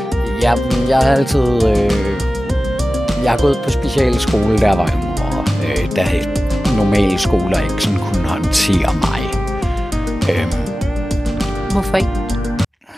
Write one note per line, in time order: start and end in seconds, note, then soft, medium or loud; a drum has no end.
0.00 9.58 C3 medium
0.00 4.83 A#3 medium
0.00 0.13 G4 medium
0.00 2.45 G4 medium
0.12 0.37 C2 loud
0.12 0.23 C3 loud
0.12 9.58 D#3 medium
0.12 9.58 C4 medium
0.12 0.43 A#4 loud
0.12 kick loud
0.12 closed hi-hat medium
0.26 0.38 G3 medium
0.26 closed hi-hat soft
0.41 0.67 C2 medium
0.41 0.52 C3 loud
0.41 1.00 C5 loud
0.41 closed hi-hat loud
0.56 0.63 C4 loud
0.56 closed hi-hat medium
0.71 0.96 G1 loud
0.71 0.85 C3 medium
0.71 snare loud
0.71 closed hi-hat medium
0.86 1.00 C4 medium
0.86 closed hi-hat soft
1.01 1.14 C2 loud
1.01 1.12 C3 medium
1.01 1.32 A#4 loud
1.01 closed hi-hat loud
1.16 1.27 G3 medium
1.16 closed hi-hat medium
1.30 1.56 C2 loud
1.30 1.42 C3 loud
1.30 1.60 G4 loud
1.30 kick loud
1.30 closed hi-hat medium
1.45 1.56 G3 medium
1.45 closed hi-hat soft
1.60 1.73 C2 loud
1.60 1.71 C3 loud
1.60 1.92 F4 medium
1.60 kick loud
1.60 closed hi-hat medium
1.75 1.88 C2 medium
1.75 1.82 C4 loud
1.75 snare soft
1.75 closed hi-hat medium
1.90 2.15 C2 loud
1.90 2.04 C3 medium
1.90 2.51 A#4 loud
1.90 snare loud
1.90 closed hi-hat medium
2.05 2.19 C4 medium
2.05 closed hi-hat soft
2.20 2.45 C2 medium
2.20 2.31 C3 medium
2.20 kick medium
2.20 closed hi-hat loud
2.34 2.45 G3 medium
2.34 closed hi-hat medium
2.49 2.74 C2 loud
2.49 2.60 C3 loud
2.49 4.85 F4 medium
2.49 2.81 C5 loud
2.49 kick loud
2.49 closed hi-hat medium
2.64 2.75 G3 medium
2.64 closed hi-hat soft
2.79 3.04 C2 loud
2.79 2.90 C3 loud
2.79 3.38 D5 loud
2.79 closed hi-hat loud
2.94 3.00 C4 loud
2.94 closed hi-hat medium
3.09 3.34 G1 loud
3.09 3.23 C3 medium
3.09 snare loud
3.09 closed hi-hat medium
3.24 3.38 C4 medium
3.24 closed hi-hat soft
3.38 3.51 C2 loud
3.38 3.49 C3 medium
3.38 3.70 C5 loud
3.38 closed hi-hat loud
3.53 3.64 G3 medium
3.53 closed hi-hat medium
3.68 3.93 C2 medium
3.68 3.79 C3 loud
3.68 4.00 A#4 loud
3.68 kick loud
3.68 closed hi-hat medium
3.83 3.94 G3 medium
3.83 closed hi-hat soft
3.98 4.10 C2 loud
3.98 4.09 C3 loud
3.98 4.30 G#4 medium
3.98 kick loud
3.98 closed hi-hat medium
4.13 4.25 C2 medium
4.13 4.19 C4 loud
4.13 snare soft
4.13 closed hi-hat medium
4.28 4.53 C2 loud
4.28 4.42 C3 medium
4.28 4.89 G4 loud
4.28 snare loud
4.28 closed hi-hat medium
4.42 4.57 C4 medium
4.42 closed hi-hat soft
4.57 4.82 C2 loud
4.57 4.68 C3 medium
4.57 closed hi-hat loud
4.72 4.83 G3 medium
4.72 closed hi-hat medium
4.87 5.12 G#1 loud
4.87 4.98 C3 loud
4.87 9.58 G#3 medium
4.87 5.19 F4 loud
4.87 9.58 C5 medium
4.87 kick loud
4.87 closed hi-hat medium
5.02 5.13 G#3 medium
5.02 closed hi-hat soft
5.17 5.42 G#1 loud
5.17 5.28 C3 loud
5.17 5.49 D#4 medium
5.17 closed hi-hat medium
5.32 5.38 C4 loud
5.32 closed hi-hat medium
5.46 5.71 G#2 loud
5.46 5.61 C3 medium
5.46 5.76 D4 medium
5.46 snare loud
5.46 closed hi-hat medium
5.61 5.75 C4 medium
5.61 closed hi-hat soft
5.76 5.89 G#1 loud
5.76 5.87 C3 medium
5.76 closed hi-hat loud
5.91 6.02 G#3 medium
5.91 closed hi-hat medium
6.06 6.31 G#1 loud
6.06 6.17 C3 loud
6.06 6.67 D4 loud
6.06 kick loud
6.06 closed hi-hat medium
6.21 6.32 G#3 medium
6.21 closed hi-hat soft
6.36 6.48 G#1 loud
6.36 6.47 C3 loud
6.36 kick loud
6.36 closed hi-hat medium
6.50 6.63 G#1 medium
6.50 6.57 C4 loud
6.50 snare soft
6.50 closed hi-hat medium
6.65 6.90 G#1 loud
6.65 6.79 C3 medium
6.65 7.26 G4 loud
6.65 snare loud
6.65 closed hi-hat medium
6.80 6.94 C4 medium
6.80 closed hi-hat soft
6.95 7.20 G#1 loud
6.95 7.06 C3 medium
6.95 kick medium
6.95 closed hi-hat loud
7.10 7.21 G#3 medium
7.10 closed hi-hat medium
7.25 7.50 G#1 loud
7.25 7.36 C3 loud
7.25 7.54 F4 loud
7.25 kick loud
7.25 closed hi-hat medium
7.39 7.50 G#3 medium
7.39 closed hi-hat soft
7.54 7.79 G#1 medium
7.54 7.65 C3 loud
7.54 7.86 D#4 loud
7.54 closed hi-hat medium
7.69 7.76 C4 loud
7.69 closed hi-hat medium
7.84 8.09 G#2 loud
7.84 7.98 C3 medium
7.84 8.15 F4 loud
7.84 snare loud
7.84 closed hi-hat medium
7.99 8.13 C4 medium
7.99 closed hi-hat soft
8.14 8.26 G#1 loud
8.14 8.25 C3 medium
8.14 8.43 D#4 loud
8.14 closed hi-hat medium
8.29 8.40 G#3 medium
8.29 closed hi-hat medium
8.43 8.69 G#1 loud
8.43 8.54 C3 loud
8.43 9.04 D#4 loud
8.43 kick loud
8.43 closed hi-hat medium
8.58 8.69 G#3 medium
8.58 closed hi-hat soft
8.73 8.86 G#1 loud
8.73 8.84 C3 loud
8.73 kick loud
8.73 closed hi-hat medium
8.88 9.01 G#1 medium
8.88 8.95 C4 loud
8.88 snare soft
8.88 closed hi-hat medium
9.03 9.28 G#1 medium
9.03 9.17 C3 medium
9.03 9.64 G4 loud
9.03 snare loud
9.03 closed hi-hat medium
9.18 9.32 C4 medium
9.18 closed hi-hat soft
9.33 9.58 G#1 loud
9.33 9.44 C3 medium
9.33 closed hi-hat medium
9.47 9.58 G#3 medium
9.47 closed hi-hat medium
9.62 9.87 G1 loud
9.62 9.73 A#2 loud
9.62 12.65 A#2 medium
9.62 12.65 D3 medium
9.62 12.65 A#3 medium
9.62 12.65 D4 medium
9.62 9.91 F4 loud
9.62 12.65 G5 medium
9.62 kick loud
9.62 closed hi-hat medium
9.77 9.88 G3 medium
9.77 closed hi-hat soft
9.92 10.17 G1 loud
9.92 10.03 A#2 loud
9.92 10.23 D#4 loud
9.92 closed hi-hat medium
10.07 10.13 A#3 loud
10.07 closed hi-hat soft
10.22 10.47 G2 loud
10.22 10.36 A#2 medium
10.22 10.53 C4 medium
10.22 snare loud
10.22 closed hi-hat soft
10.37 10.51 A#3 medium
10.37 closed hi-hat soft
10.51 10.64 G1 loud
10.51 10.62 A#2 medium
10.51 10.81 D4 medium
10.51 closed hi-hat medium
10.66 10.77 G3 medium
10.66 closed hi-hat medium
10.81 11.06 G1 medium
10.81 10.92 A#2 loud
10.81 11.37 D4 medium
10.81 kick loud
10.81 closed hi-hat medium
10.96 11.07 G3 medium
10.96 closed hi-hat soft
11.11 11.23 G1 medium
11.11 11.22 A#2 loud
11.11 kick loud
11.11 closed hi-hat medium
11.26 11.38 G1 medium
11.26 11.32 A#3 loud
11.26 snare soft
11.26 closed hi-hat soft
11.41 11.66 G1 loud
11.41 11.55 A#2 medium
11.41 12.02 G4 loud
11.41 snare loud
11.41 closed hi-hat soft
11.55 11.70 A#3 medium
11.55 closed hi-hat soft
11.70 11.95 G1 loud
11.70 11.81 A#2 medium
11.70 kick medium
11.70 closed hi-hat medium
11.85 11.96 G3 medium
11.85 closed hi-hat soft
12.00 12.25 G1 loud
12.00 12.11 A#2 loud
12.00 12.30 F4 medium
12.00 kick loud
12.00 closed hi-hat medium
12.15 12.26 G3 medium
12.15 closed hi-hat soft
12.30 12.55 G1 loud
12.30 12.41 A#2 loud
12.30 closed hi-hat medium
12.44 12.51 A#3 loud
12.44 closed hi-hat soft
12.59 12.65 G2 medium
12.59 12.65 A#2 medium
12.59 12.65 D4 loud
12.59 snare loud
12.59 closed hi-hat soft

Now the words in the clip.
Jeg, jeg har altid, øh, jeg har gået på specialskole, der var yngre, øh, der normale skoler ikke sådan kunne håndtere mig. Øhm, Hvorfor ikke?